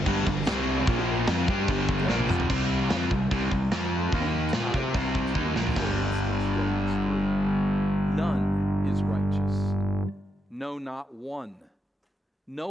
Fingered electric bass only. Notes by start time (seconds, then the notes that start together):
0.06 G1
0.27 G1
0.47 C2
0.87 A#1
1.27 F2
1.49 G2
1.69 G1
2.09 A#1
2.30 F1
2.50 C2
2.90 F2
3.11 C2
3.31 C2
3.52 C2
3.72 F2
4.12 D#2
4.53 A#2
4.74 C3
4.95 C2
5.35 D#2
5.55 A#1
5.77 G1